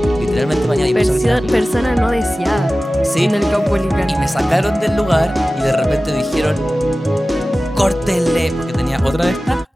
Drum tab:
HH |xxxxxxxxxxxxxxox|xxxxxxxxxxxxxxox|xxxxxxxxxxxxxxox|xxxxxxxxxxxxxxox|
SD |----o-------o---|----o-------o---|----o-------o---|----o-------o---|
BD |o-------o-o---o-|o-------------o-|o-------o-o-----|o-------------o-|

HH |xxxxxxxxxxxxxxox|
SD |----o-------o---|
BD |o-------o-o---o-|